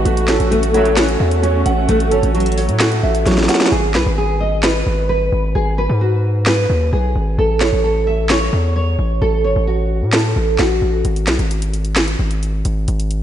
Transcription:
Already playing: F#4
0.05 A1 A3 C#4 F#4, closed hi-hat
0.17 closed hi-hat
0.28 C#4 A4, snare, clap, closed hi-hat
0.40 A1, closed hi-hat
0.51 A3 F#4, closed hi-hat
0.63 closed hi-hat
0.74 C#2 A2 F#3 E4 C#5, closed hi-hat
0.85 closed hi-hat
0.96 C#4 F#4, snare, clap, closed hi-hat
1.08 closed hi-hat
1.20 E2 E5
1.31 closed hi-hat
1.43 C#4 F#4, closed hi-hat
1.66 A1 F#5, closed hi-hat
1.89 A1 A3 F#4, closed hi-hat
2.00 closed hi-hat
2.11 G#1 C#4 A4, closed hi-hat
2.23 A1, closed hi-hat
2.34 F#3 F#4, closed hi-hat
2.40 closed hi-hat
2.46 closed hi-hat
2.52 closed hi-hat
2.57 C#5, open hi-hat
2.69 A2, closed hi-hat
2.80 A3 F#4, snare, clap, closed hi-hat
2.92 closed hi-hat
3.03 A1 E5
3.15 closed hi-hat
3.26 A1 F#3 F#4, snare, closed hi-hat
3.32 snare
3.38 snare
3.43 snare
3.49 F#5, snare, closed hi-hat
3.55 snare
3.60 snare
3.66 snare
3.72 G#1 G#4
3.94 B1 B4, snare, clap
4.06 G#1
4.18 G#4
4.40 D#5
4.63 B4, snare, clap
4.86 G#1
5.09 B4
5.32 G#1
5.55 G#1 G#4
5.78 B4
5.89 G#2
6.01 F#4
6.46 B4, snare, clap
6.70 D#2
6.93 B1 G#4
7.15 G#1
7.38 A1 A4
7.60 C#5, snare, clap
7.73 A1
7.84 A4
8.07 E5
8.29 C#5, snare, clap
8.53 E2
8.76 C#5
8.99 A1
9.22 A1 A4
9.44 G#1 C#5
9.56 A1
9.67 F#4
10.02 A2
10.12 A4, snare, clap
10.36 A1
10.58 A1 F#4, snare, clap
10.82 A1
11.05 G#1, closed hi-hat
11.16 closed hi-hat
11.27 B1, snare, clap, closed hi-hat
11.39 G#1, closed hi-hat
11.51 closed hi-hat
11.62 closed hi-hat
11.73 closed hi-hat
11.85 closed hi-hat
11.96 snare, clap, closed hi-hat
12.08 closed hi-hat
12.19 G#1
12.31 closed hi-hat
12.43 closed hi-hat
12.65 G#1, closed hi-hat
12.88 G#1, closed hi-hat
13.00 closed hi-hat
13.11 closed hi-hat

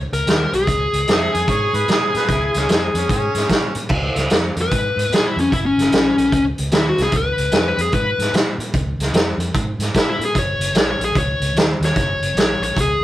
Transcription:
0.12 C#2 A#4, closed hi-hat
0.26 D#2, snare, closed hi-hat
0.53 B1 G#4, closed hi-hat
0.67 C#2, kick, closed hi-hat
0.93 C#2, closed hi-hat
1.07 F2 E5, snare, closed hi-hat
1.34 F2 G#5, closed hi-hat
1.47 G#2 C#5, kick, closed hi-hat
1.73 G#2 B4, closed hi-hat
1.88 A#2 G#4, snare, closed hi-hat
2.14 A#2 B4, snare, closed hi-hat
2.28 C#2 E4, kick, snare, closed hi-hat
2.54 C#2 C#4, snare, closed hi-hat
2.69 F2, snare, closed hi-hat
2.94 F2 C#4, closed hi-hat
3.09 G#2 C#4, kick, closed hi-hat
3.35 G#2, snare, closed hi-hat
3.49 A#2, kick, snare, closed hi-hat
3.75 A#2, closed hi-hat
3.89 C#2, kick, crash
4.16 C#2, snare, closed hi-hat
4.30 F2, snare, closed hi-hat
4.56 F2, closed hi-hat
4.61 B4
4.71 G#2, kick, closed hi-hat
4.96 G#2, closed hi-hat
5.10 A#2, snare, closed hi-hat
5.14 G#4
5.26 E4
5.36 F2, closed hi-hat
5.40 C#4
5.52 F#1 E4, kick, closed hi-hat
5.66 C#4
5.77 F#1, snare, closed hi-hat
5.90 A#1, snare, closed hi-hat
6.17 A#1, closed hi-hat
6.32 C#2, kick, closed hi-hat
6.58 C#2, closed hi-hat
6.71 D#2 E4, snare, closed hi-hat
6.89 F#4
6.98 C2, snare, closed hi-hat
7.03 G#4
7.12 C#2, kick, closed hi-hat
7.17 B4
7.37 C#2, closed hi-hat
7.52 F2, snare, closed hi-hat
7.68 B4
7.78 F2 G#4, closed hi-hat
7.92 G#2 B4, kick, closed hi-hat
8.18 G#2, snare, closed hi-hat
8.33 A#2, snare, closed hi-hat
8.58 A#2, closed hi-hat
8.74 C#2, kick, closed hi-hat
8.99 C#2, snare, closed hi-hat
9.13 F2, snare, closed hi-hat
9.38 F2, closed hi-hat
9.54 G#2, kick, closed hi-hat
9.78 G#2, snare, closed hi-hat
9.94 A#2 E4, kick, snare, closed hi-hat
10.10 E4
10.19 A#2, closed hi-hat
10.25 G#4
10.35 F#1, kick, closed hi-hat
10.39 C#5
10.59 F#1, closed hi-hat
10.74 A#1, snare, closed hi-hat
10.91 C#5
10.99 A#1, closed hi-hat
11.04 G#4
11.15 C#2 C#5, kick, closed hi-hat
11.40 C#2, closed hi-hat
11.54 D#2, closed hi-hat
11.58 snare
11.80 D#2, snare, closed hi-hat
11.85 C#5
11.96 F#1, kick, snare, closed hi-hat
12.20 F#1, closed hi-hat
12.34 A#1, closed hi-hat
12.38 C#5, snare
12.60 A#1 C#5, closed hi-hat
12.76 C#2, kick, closed hi-hat
12.81 G#4
13.00 C#2

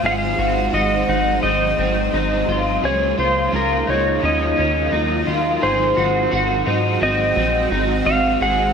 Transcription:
Already playing: G#3 C5
0.03 G#1 G#2 D#3 F#3 C4 G#4 F5
0.07 D#4
0.11 F#5
0.18 F5
0.38 G#1 C4 D#4 F#4
0.43 F#3
0.72 G#1 G#2 D#3 F#3 C4 D#4 F#4 D#5
1.08 G#1 C4 D#4 F#5
1.13 F#3
1.42 G#1 D#3 F#3 C4 D#5
1.47 D#4
1.78 G#1 C4 D#4
1.82 F#3
2.13 G#1 G#2 D#3 F#3 C4 D#4
2.47 G#1 C4 D#4 F4
2.52 F#3
2.83 C#2 C#3 G#3 A#3 D#4 F4 G#4 C#5
3.17 C#2 A#3 F4 C5
3.22 G#3
3.52 C#2 C#3 G#3 A#3 F4 A#4
3.87 C#2 A#3 D#4 F4 C#5
3.92 G#3
4.21 D#2 D#3 F#3 A#3 C#4 D#4 F4 A#4
4.25 F4 D#5
4.56 D#2 A#3 C#4 F4
4.61 F#3
4.91 D#2 D#3 F#3 A#3 D#4 F4
5.25 D#2 A#3 F4
5.31 F#3
5.61 G#1 G#2 D#3 F#3 G#3 C4 F#4 G#4 C5
5.95 G#1 C4 F#4
5.99 F#3
6.30 G#1 G#2 D#3 F#3 C4 F#4
6.65 G#2 C4 D#4 F#4
6.70 F#3
7.00 G#1 D#3 F#3 C4 D#5
7.05 F#4
7.34 A#1 C4 F#4
7.39 F#3
7.70 G#1 G#2 D#3 F#3 C4 D#4 F#4
8.05 G#1 C4 F#4 F5
8.10 F#3
8.40 G#1 G#2 D#3 F#3 C4 F#4 G#4 F#5

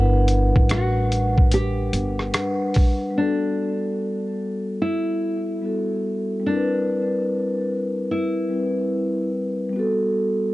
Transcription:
Already playing: G1 G3 D4 E4 F#5
0.00 B4
0.28 closed hi-hat
0.56 A1, kick
0.69 F#4, cross-stick, closed hi-hat
1.12 closed hi-hat
1.38 kick
1.51 G4, closed hi-hat
1.93 G1, closed hi-hat
2.19 cross-stick
2.32 G3 D4 F#5, cross-stick, closed hi-hat
2.36 B4
2.74 kick, open hi-hat
3.11 G3 B3
3.17 D4 F#4 A4
4.82 E4
5.62 G3 B3 F#4
5.66 A4
6.40 G3 C4
6.46 D4 E4 A#4
6.55 B4
8.11 E4
8.49 G3 C4 E4
8.54 B4
9.70 G3 B3
9.76 F#4 A4

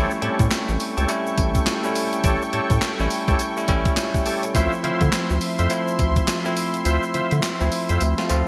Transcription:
Already playing: G3 A3 C#4 E4 G4 A4 C#5 G5 C#6
0.10 shaker
0.22 A2 G3 A3 C4 G4 A4 C#5, closed hi-hat
0.29 C#4
0.39 A2, kick, closed hi-hat, shaker
0.51 snare, clap, closed hi-hat, tambourine, shaker
0.68 A1, shaker
0.80 open hi-hat, tambourine
0.97 C#2 G4 A4 C#5, closed hi-hat, shaker
1.08 G3 A3 C#4 E4, closed hi-hat, tambourine, shaker
1.27 shaker
1.38 A1, kick, closed hi-hat, tambourine
1.55 kick, closed hi-hat, shaker
1.66 snare, clap, closed hi-hat, tambourine, shaker
1.83 G3 A3 C#4 E4, shaker
1.95 open hi-hat, tambourine, shaker
2.13 closed hi-hat, shaker
2.24 A1 G4 A4 C#5, kick, closed hi-hat, tambourine, shaker
2.42 shaker
2.53 A2 G4 A4 C#5, closed hi-hat
2.70 A2, kick, closed hi-hat, shaker
2.81 snare, clap, closed hi-hat, tambourine, shaker
2.99 A1 G3 A3 C#4 E4, shaker
3.10 open hi-hat, tambourine
3.28 C#2 G4 A4 C#5, kick, closed hi-hat, shaker
3.39 closed hi-hat, tambourine, shaker
3.57 G3 A3 C#4 E4, shaker
3.68 A1 G3 A3 C#4 E4, kick, closed hi-hat, tambourine
3.85 kick, closed hi-hat, shaker
3.97 snare, clap, closed hi-hat, tambourine, shaker
4.14 G4 E5, kick, shaker
4.26 E4 G4 A4 C#5, open hi-hat, tambourine, shaker
4.43 C#4 A4, closed hi-hat, shaker
4.54 D2 F3 A3 C4 E4 F4 C5 E5 C6, kick, closed hi-hat, tambourine, shaker
4.72 shaker
4.83 D3 F3 A3 C4 E4 F4 C5 E5, closed hi-hat
5.01 D3, kick, closed hi-hat, shaker
5.12 snare, clap, closed hi-hat, tambourine, shaker
5.30 D2, shaker
5.41 open hi-hat, tambourine
5.58 F2 F4 C5 E5, closed hi-hat, shaker
5.70 F3 A3 C4 E4, closed hi-hat, tambourine, shaker
5.88 shaker
5.99 D2, kick, closed hi-hat, tambourine
6.16 kick, closed hi-hat, shaker
6.28 snare, clap, closed hi-hat, tambourine, shaker
6.44 F3 A3 C4 E4, shaker
6.56 open hi-hat, tambourine, shaker
6.74 closed hi-hat, shaker
6.85 D2 F4 C5 E5, closed hi-hat, tambourine, shaker
7.03 shaker
7.14 D3 F4 C5 E5, closed hi-hat, shaker
7.31 D3, closed hi-hat, shaker
7.43 snare, clap, closed hi-hat, tambourine, shaker
7.60 D2 F3 A3 C4 E4, shaker
7.72 open hi-hat, tambourine
7.89 F2 F4 C5 E5, closed hi-hat, shaker
8.00 D2, closed hi-hat, tambourine, shaker
8.18 F3 A3 C4 F4, snare, shaker
8.29 D2 F3 A3 C4 F4, closed hi-hat, tambourine, shaker

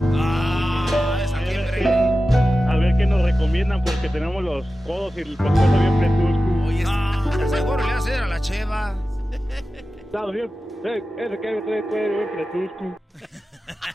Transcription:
Already playing: G1 B2 D3 E3 A3 C5 D5
0.86 brush sweep, snare, hi-hat pedal
0.92 D5
1.80 F#3 B3
1.85 E5
2.28 B1, brush sweep, snare
2.33 B4 F#5
3.86 brush sweep, snare, hi-hat pedal
5.39 G2
5.46 D3
5.52 G1 E3, kick, crash
5.57 A3 G5
5.66 B3
6.71 cymbal swell
7.25 D4
7.33 F#4
7.42 A4
7.51 D5
7.61 F#5
7.71 A5
7.83 D6

